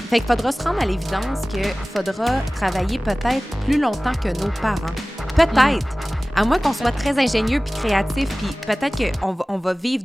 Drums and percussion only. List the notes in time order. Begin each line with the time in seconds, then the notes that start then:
0.18 closed hi-hat
0.39 closed hi-hat
0.60 open hi-hat
0.81 kick, closed hi-hat
1.02 closed hi-hat
1.05 closed hi-hat
1.09 closed hi-hat
1.22 closed hi-hat
1.43 closed hi-hat
1.54 finger snap
1.64 finger snap, snare, clap, closed hi-hat
1.85 closed hi-hat
1.96 finger snap
2.06 closed hi-hat
2.27 open hi-hat
2.47 kick, closed hi-hat
2.68 closed hi-hat
2.72 closed hi-hat
2.75 closed hi-hat
2.79 kick
2.89 closed hi-hat
3.10 closed hi-hat
3.21 finger snap
3.31 snare, clap, closed hi-hat
3.52 closed hi-hat
3.72 closed hi-hat
3.93 open hi-hat
4.14 kick, closed hi-hat
4.35 closed hi-hat
4.39 closed hi-hat
4.42 closed hi-hat
4.46 kick
4.56 closed hi-hat
4.77 closed hi-hat
4.88 finger snap
4.97 finger snap, snare, clap, closed hi-hat
5.18 closed hi-hat
5.30 finger snap
5.39 closed hi-hat
5.60 open hi-hat
5.81 kick, closed hi-hat
6.02 closed hi-hat
6.05 closed hi-hat
6.09 closed hi-hat
6.13 kick
6.22 closed hi-hat
6.43 closed hi-hat
6.55 finger snap
6.64 snare, clap, closed hi-hat
6.85 closed hi-hat
7.06 closed hi-hat
7.27 open hi-hat
7.47 kick, closed hi-hat
7.68 closed hi-hat
7.72 closed hi-hat
7.75 closed hi-hat
7.89 closed hi-hat
8.10 closed hi-hat
8.21 finger snap
8.31 finger snap, snare, clap, closed hi-hat
8.52 closed hi-hat
8.63 finger snap
8.72 closed hi-hat
8.93 open hi-hat
9.14 kick, closed hi-hat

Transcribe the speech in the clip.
fait qu'il faudra se rendre à l'évidence qu'il faudra travailler peut-être plus longtemps que nos parents. Peut-être. À moins qu'on soit très ingénieux puis créatif, puis peut-être qu'on va, on va vivre